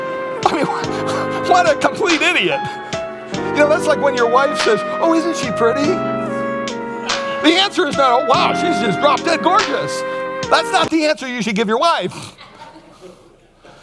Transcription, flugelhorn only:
0, 0, Header, 1, 2, 480
1, 0, Start_track
1, 0, Key_signature, -4, "minor"
1, 0, Tempo, 833333
1, 485, Time_signature, 6, 3, 24, 8
1, 6266, End_track
2, 0, Start_track
2, 0, Title_t, "Flugelhorn"
2, 0, Program_c, 0, 56
2, 0, Note_on_c, 0, 72, 102
2, 215, Note_on_c, 0, 69, 62
2, 224, Note_off_c, 0, 72, 0
2, 261, Note_on_c, 0, 70, 91
2, 269, Note_off_c, 0, 69, 0
2, 499, Note_on_c, 0, 72, 102
2, 508, Note_off_c, 0, 70, 0
2, 1452, Note_off_c, 0, 72, 0
2, 1939, Note_on_c, 0, 70, 91
2, 2178, Note_on_c, 0, 71, 89
2, 2186, Note_off_c, 0, 70, 0
2, 2418, Note_on_c, 0, 75, 101
2, 2426, Note_off_c, 0, 71, 0
2, 2900, Note_on_c, 0, 73, 86
2, 2909, Note_off_c, 0, 75, 0
2, 3140, Note_on_c, 0, 75, 96
2, 3149, Note_off_c, 0, 73, 0
2, 3372, Note_off_c, 0, 75, 0
2, 3379, Note_on_c, 0, 76, 105
2, 3618, Note_on_c, 0, 73, 95
2, 3627, Note_off_c, 0, 76, 0
2, 3858, Note_on_c, 0, 70, 84
2, 3867, Note_off_c, 0, 73, 0
2, 4091, Note_off_c, 0, 70, 0
2, 4099, Note_on_c, 0, 73, 106
2, 4394, Note_off_c, 0, 73, 0
2, 4578, Note_on_c, 0, 76, 99
2, 4795, Note_off_c, 0, 76, 0
2, 4819, Note_on_c, 0, 77, 117
2, 5269, Note_off_c, 0, 77, 0
2, 5299, Note_on_c, 0, 73, 90
2, 5546, Note_on_c, 0, 72, 103
2, 5555, Note_off_c, 0, 73, 0
2, 6023, Note_on_c, 0, 70, 88
2, 6032, Note_off_c, 0, 72, 0
2, 6266, Note_off_c, 0, 70, 0
2, 6266, End_track
0, 0, End_of_file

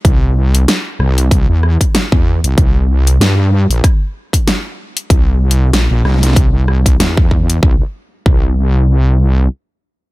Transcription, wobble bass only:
0, 0, Header, 1, 2, 480
1, 0, Start_track
1, 0, Tempo, 631579
1, 39, Time_signature, 4, 2, 24, 8
1, 7684, End_track
2, 0, Start_track
2, 0, Title_t, "Wobble bass"
2, 0, Program_c, 0, 39
2, 35, Note_on_c, 0, 36, 103
2, 501, Note_off_c, 0, 36, 0
2, 755, Note_on_c, 0, 36, 101
2, 1111, Note_off_c, 0, 36, 0
2, 1130, Note_on_c, 0, 40, 100
2, 1351, Note_off_c, 0, 40, 0
2, 1612, Note_on_c, 0, 40, 92
2, 1832, Note_off_c, 0, 40, 0
2, 1852, Note_on_c, 0, 36, 100
2, 1941, Note_off_c, 0, 36, 0
2, 1958, Note_on_c, 0, 36, 99
2, 2422, Note_off_c, 0, 36, 0
2, 2433, Note_on_c, 0, 43, 97
2, 2790, Note_off_c, 0, 43, 0
2, 2810, Note_on_c, 0, 34, 102
2, 2900, Note_off_c, 0, 34, 0
2, 3876, Note_on_c, 0, 36, 96
2, 4341, Note_off_c, 0, 36, 0
2, 4351, Note_on_c, 0, 34, 98
2, 4469, Note_off_c, 0, 34, 0
2, 4489, Note_on_c, 0, 34, 100
2, 4580, Note_off_c, 0, 34, 0
2, 4591, Note_on_c, 0, 36, 101
2, 5298, Note_off_c, 0, 36, 0
2, 5314, Note_on_c, 0, 40, 97
2, 5780, Note_off_c, 0, 40, 0
2, 5796, Note_on_c, 0, 36, 98
2, 5943, Note_off_c, 0, 36, 0
2, 6276, Note_on_c, 0, 36, 97
2, 7207, Note_off_c, 0, 36, 0
2, 7684, End_track
0, 0, End_of_file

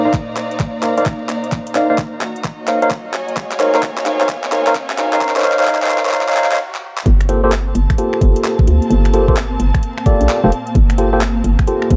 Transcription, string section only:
0, 0, Header, 1, 2, 480
1, 0, Start_track
1, 0, Key_signature, -2, "minor"
1, 0, Tempo, 461538
1, 1582, Time_signature, 4, 2, 24, 8
1, 12445, End_track
2, 0, Start_track
2, 0, Title_t, "String section"
2, 0, Program_c, 0, 48
2, 0, Note_on_c, 0, 63, 83
2, 0, Note_on_c, 0, 72, 81
2, 0, Note_on_c, 0, 74, 84
2, 0, Note_on_c, 0, 77, 84
2, 0, Note_on_c, 0, 82, 67
2, 2301, Note_off_c, 0, 72, 0
2, 2302, Note_off_c, 0, 77, 0
2, 2302, Note_on_c, 0, 66, 75
2, 2303, Note_off_c, 0, 74, 0
2, 2509, Note_on_c, 0, 75, 78
2, 2702, Note_on_c, 0, 73, 93
2, 3068, Note_off_c, 0, 63, 0
2, 3266, Note_on_c, 0, 80, 91
2, 3340, Note_off_c, 0, 82, 0
2, 3498, Note_on_c, 0, 77, 84
2, 6861, Note_off_c, 0, 73, 0
2, 6862, Note_off_c, 0, 66, 0
2, 6862, Note_off_c, 0, 75, 0
2, 6862, Note_off_c, 0, 80, 0
2, 6863, Note_off_c, 0, 77, 0
2, 7343, Note_on_c, 0, 60, 81
2, 7679, Note_on_c, 0, 58, 70
2, 7973, Note_on_c, 0, 81, 72
2, 12445, Note_off_c, 0, 58, 0
2, 12445, Note_off_c, 0, 60, 0
2, 12445, Note_off_c, 0, 81, 0
2, 12445, End_track
0, 0, End_of_file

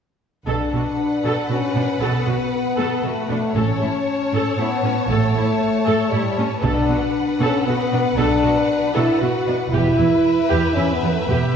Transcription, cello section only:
0, 0, Header, 1, 2, 480
1, 0, Start_track
1, 0, Key_signature, 2, "minor"
1, 0, Tempo, 515021
1, 438, Time_signature, 3, 2, 24, 8
1, 10767, End_track
2, 0, Start_track
2, 0, Title_t, "Cello section"
2, 0, Program_c, 0, 48
2, 436, Note_on_c, 0, 47, 42
2, 510, Note_off_c, 0, 47, 0
2, 680, Note_on_c, 0, 47, 31
2, 755, Note_off_c, 0, 47, 0
2, 1158, Note_on_c, 0, 47, 42
2, 1232, Note_off_c, 0, 47, 0
2, 1398, Note_on_c, 0, 47, 27
2, 1472, Note_off_c, 0, 47, 0
2, 1630, Note_on_c, 0, 47, 36
2, 1704, Note_off_c, 0, 47, 0
2, 1871, Note_on_c, 0, 47, 45
2, 1946, Note_off_c, 0, 47, 0
2, 2110, Note_on_c, 0, 47, 36
2, 2185, Note_off_c, 0, 47, 0
2, 2590, Note_on_c, 0, 47, 53
2, 2665, Note_off_c, 0, 47, 0
2, 2827, Note_on_c, 0, 47, 32
2, 2902, Note_off_c, 0, 47, 0
2, 3069, Note_on_c, 0, 47, 35
2, 3143, Note_off_c, 0, 47, 0
2, 3311, Note_on_c, 0, 45, 49
2, 3386, Note_off_c, 0, 45, 0
2, 3555, Note_on_c, 0, 45, 35
2, 3630, Note_off_c, 0, 45, 0
2, 4029, Note_on_c, 0, 45, 51
2, 4104, Note_off_c, 0, 45, 0
2, 4262, Note_on_c, 0, 45, 37
2, 4337, Note_off_c, 0, 45, 0
2, 4500, Note_on_c, 0, 45, 37
2, 4574, Note_off_c, 0, 45, 0
2, 4740, Note_on_c, 0, 45, 52
2, 4814, Note_off_c, 0, 45, 0
2, 4983, Note_on_c, 0, 45, 38
2, 5057, Note_off_c, 0, 45, 0
2, 5468, Note_on_c, 0, 45, 53
2, 5543, Note_off_c, 0, 45, 0
2, 5699, Note_on_c, 0, 45, 34
2, 5773, Note_off_c, 0, 45, 0
2, 5940, Note_on_c, 0, 45, 43
2, 6014, Note_off_c, 0, 45, 0
2, 6179, Note_on_c, 0, 47, 61
2, 6253, Note_off_c, 0, 47, 0
2, 6418, Note_on_c, 0, 47, 41
2, 6492, Note_off_c, 0, 47, 0
2, 6900, Note_on_c, 0, 47, 58
2, 6974, Note_off_c, 0, 47, 0
2, 7151, Note_on_c, 0, 47, 41
2, 7225, Note_off_c, 0, 47, 0
2, 7387, Note_on_c, 0, 47, 43
2, 7462, Note_off_c, 0, 47, 0
2, 7617, Note_on_c, 0, 47, 52
2, 7692, Note_off_c, 0, 47, 0
2, 7860, Note_on_c, 0, 47, 39
2, 7934, Note_off_c, 0, 47, 0
2, 8347, Note_on_c, 0, 47, 60
2, 8422, Note_off_c, 0, 47, 0
2, 8587, Note_on_c, 0, 47, 40
2, 8662, Note_off_c, 0, 47, 0
2, 8828, Note_on_c, 0, 47, 44
2, 8902, Note_off_c, 0, 47, 0
2, 9075, Note_on_c, 0, 40, 53
2, 9149, Note_off_c, 0, 40, 0
2, 9306, Note_on_c, 0, 40, 42
2, 9381, Note_off_c, 0, 40, 0
2, 9797, Note_on_c, 0, 40, 51
2, 9872, Note_off_c, 0, 40, 0
2, 10030, Note_on_c, 0, 40, 35
2, 10104, Note_off_c, 0, 40, 0
2, 10267, Note_on_c, 0, 40, 41
2, 10342, Note_off_c, 0, 40, 0
2, 10514, Note_on_c, 0, 40, 45
2, 10589, Note_off_c, 0, 40, 0
2, 10767, End_track
0, 0, End_of_file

